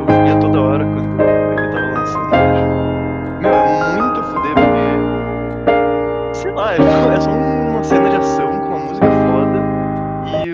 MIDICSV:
0, 0, Header, 1, 2, 480
1, 0, Start_track
1, 0, Key_signature, -4, "major"
1, 0, Tempo, 745342
1, 58, Time_signature, 6, 3, 24, 8
1, 6725, End_track
2, 0, Start_track
2, 0, Title_t, "Grand piano"
2, 0, Program_c, 0, 0
2, 0, Control_c, 0, 64, 127
2, 0, Note_on_c, 0, 39, 64
2, 0, Note_on_c, 0, 51, 70
2, 0, Note_on_c, 0, 63, 66
2, 0, Note_on_c, 0, 67, 58
2, 0, Note_on_c, 0, 70, 62
2, 0, Note_on_c, 0, 79, 78
2, 50, Note_off_c, 0, 63, 0
2, 50, Note_on_c, 0, 63, 76
2, 52, Note_on_c, 0, 68, 72
2, 54, Note_on_c, 0, 32, 65
2, 54, Note_on_c, 0, 44, 65
2, 58, Note_on_c, 0, 72, 69
2, 62, Note_off_c, 0, 79, 0
2, 62, Note_on_c, 0, 79, 89
2, 67, Control_c, 0, 64, 0
2, 70, Note_off_c, 0, 39, 0
2, 70, Note_off_c, 0, 51, 0
2, 72, Note_off_c, 0, 67, 0
2, 73, Note_off_c, 0, 70, 0
2, 164, Control_c, 0, 64, 127
2, 627, Note_off_c, 0, 63, 0
2, 628, Note_off_c, 0, 68, 0
2, 631, Note_off_c, 0, 72, 0
2, 633, Note_off_c, 0, 79, 0
2, 764, Note_on_c, 0, 63, 69
2, 770, Note_on_c, 0, 68, 62
2, 773, Note_on_c, 0, 72, 66
2, 777, Note_on_c, 0, 74, 59
2, 819, Note_off_c, 0, 74, 0
2, 821, Note_on_c, 0, 75, 82
2, 1015, Note_on_c, 0, 92, 58
2, 1130, Note_off_c, 0, 92, 0
2, 1136, Note_on_c, 0, 91, 62
2, 1251, Note_off_c, 0, 91, 0
2, 1260, Note_on_c, 0, 87, 64
2, 1344, Note_off_c, 0, 63, 0
2, 1347, Note_off_c, 0, 68, 0
2, 1348, Note_off_c, 0, 72, 0
2, 1372, Note_off_c, 0, 75, 0
2, 1373, Note_off_c, 0, 87, 0
2, 1385, Note_on_c, 0, 84, 55
2, 1469, Note_off_c, 0, 32, 0
2, 1469, Note_off_c, 0, 44, 0
2, 1491, Note_on_c, 0, 63, 72
2, 1496, Note_on_c, 0, 41, 60
2, 1498, Note_on_c, 0, 29, 58
2, 1498, Note_on_c, 0, 67, 60
2, 1501, Note_on_c, 0, 72, 68
2, 1502, Note_on_c, 0, 77, 91
2, 1506, Control_c, 0, 64, 0
2, 1535, Note_on_c, 0, 68, 68
2, 1539, Note_off_c, 0, 67, 0
2, 1609, Note_off_c, 0, 84, 0
2, 1612, Control_c, 0, 64, 127
2, 2067, Note_off_c, 0, 63, 0
2, 2073, Note_off_c, 0, 72, 0
2, 2073, Note_off_c, 0, 77, 0
2, 2089, Note_off_c, 0, 68, 0
2, 2215, Note_on_c, 0, 63, 74
2, 2219, Note_on_c, 0, 68, 59
2, 2222, Note_on_c, 0, 72, 66
2, 2226, Note_on_c, 0, 79, 59
2, 2264, Note_off_c, 0, 79, 0
2, 2271, Note_on_c, 0, 80, 83
2, 2455, Note_on_c, 0, 89, 59
2, 2570, Note_off_c, 0, 89, 0
2, 2575, Note_on_c, 0, 87, 65
2, 2790, Note_off_c, 0, 63, 0
2, 2792, Note_off_c, 0, 68, 0
2, 2793, Note_off_c, 0, 72, 0
2, 2804, Note_off_c, 0, 87, 0
2, 2810, Note_on_c, 0, 84, 60
2, 2817, Note_off_c, 0, 80, 0
2, 2910, Note_off_c, 0, 41, 0
2, 2911, Note_off_c, 0, 29, 0
2, 2933, Note_on_c, 0, 60, 70
2, 2935, Note_on_c, 0, 68, 73
2, 2938, Note_on_c, 0, 46, 59
2, 2939, Note_on_c, 0, 34, 65
2, 2940, Note_on_c, 0, 70, 67
2, 2942, Note_on_c, 0, 77, 91
2, 2944, Control_c, 0, 64, 0
2, 2974, Note_on_c, 0, 62, 85
2, 2977, Note_off_c, 0, 60, 0
2, 3041, Note_off_c, 0, 84, 0
2, 3073, Control_c, 0, 64, 127
2, 3510, Note_off_c, 0, 68, 0
2, 3512, Note_off_c, 0, 70, 0
2, 3513, Note_off_c, 0, 77, 0
2, 3529, Note_off_c, 0, 62, 0
2, 3650, Note_on_c, 0, 62, 78
2, 3652, Note_on_c, 0, 70, 65
2, 3653, Note_on_c, 0, 68, 70
2, 3657, Note_on_c, 0, 77, 82
2, 4227, Note_off_c, 0, 62, 0
2, 4228, Note_off_c, 0, 70, 0
2, 4229, Note_off_c, 0, 68, 0
2, 4230, Note_off_c, 0, 77, 0
2, 4352, Note_off_c, 0, 34, 0
2, 4352, Note_off_c, 0, 46, 0
2, 4368, Note_on_c, 0, 61, 88
2, 4373, Note_on_c, 0, 67, 75
2, 4374, Note_on_c, 0, 39, 66
2, 4376, Note_on_c, 0, 51, 69
2, 4377, Note_on_c, 0, 70, 76
2, 4380, Note_on_c, 0, 73, 70
2, 4385, Control_c, 0, 64, 0
2, 4420, Note_off_c, 0, 73, 0
2, 4424, Note_on_c, 0, 75, 93
2, 4514, Control_c, 0, 64, 127
2, 4946, Note_off_c, 0, 61, 0
2, 4948, Note_off_c, 0, 67, 0
2, 4951, Note_off_c, 0, 70, 0
2, 4974, Note_off_c, 0, 75, 0
2, 5089, Note_on_c, 0, 61, 72
2, 5091, Note_on_c, 0, 67, 73
2, 5096, Note_on_c, 0, 70, 61
2, 5100, Note_on_c, 0, 73, 71
2, 5667, Note_off_c, 0, 61, 0
2, 5668, Note_off_c, 0, 67, 0
2, 5670, Note_off_c, 0, 70, 0
2, 5672, Note_off_c, 0, 73, 0
2, 5790, Note_off_c, 0, 39, 0
2, 5791, Note_off_c, 0, 51, 0
2, 5806, Note_on_c, 0, 60, 82
2, 5809, Note_on_c, 0, 67, 78
2, 5810, Note_on_c, 0, 44, 66
2, 5811, Note_on_c, 0, 32, 63
2, 5811, Note_on_c, 0, 68, 75
2, 5814, Note_on_c, 0, 75, 88
2, 5825, Control_c, 0, 64, 0
2, 5938, Control_c, 0, 64, 127
2, 6385, Note_off_c, 0, 60, 0
2, 6387, Note_off_c, 0, 67, 0
2, 6388, Note_off_c, 0, 68, 0
2, 6389, Note_off_c, 0, 75, 0
2, 6656, Note_on_c, 0, 75, 60
2, 6725, Note_off_c, 0, 32, 0
2, 6725, Note_off_c, 0, 44, 0
2, 6725, Note_off_c, 0, 75, 0
2, 6725, End_track
0, 0, End_of_file